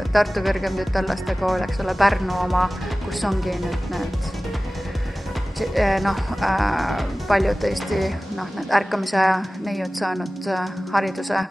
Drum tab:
RD |--------------------------------|x-------x-------x-------x-------|x-------x-------x-------x-------|x-------x-------x-------x-------|
HH |x-x-o-x-x-o-o-x-x-x-oxx-x-x-o-x-|x-x-o-x-x-x-o-x-x-x-oxx-x-x-o-x-|x-x-o-x-x-o-o-x-x-x-oxx-x-x-o-x-|x-x-o-x-x-x-o-x-x-x-oxx-x-x-o-x-|
CP |--------x-x-------------x-------|--------x---------------x-------|--------x-x-------------x-------|--------x---------------x-------|
BD |o-------o-------o-------o-------|o-------o-------o-------o-------|o-------o-------o-------o-------|o-------o-------o-------o-------|

RD |x-------x-------x-------x-------|--------------------------------|--------------------------------|
HH |x-x-o-x-x-o-o-x-x-x-oxx-x-x-o-x-|x-x---x-x-x---x-x-x-x-x-x-x-x-x-|x-x---x-x-x---x-x-x-x-x-x-x-x-x-|
CP |--------x-x-------------x-------|--------------------------------|--------------------------------|
BD |o-------o-------o---------------|--------------------------------|--------------------------------|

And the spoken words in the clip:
et Tartu Kõrgem Tütarlastekool, eks ole, Pärnu oma, kus ongi nüüd need eh, noh äh,, paljud tõesti noh, need ärkamise aja neiud saanud äh, hariduse,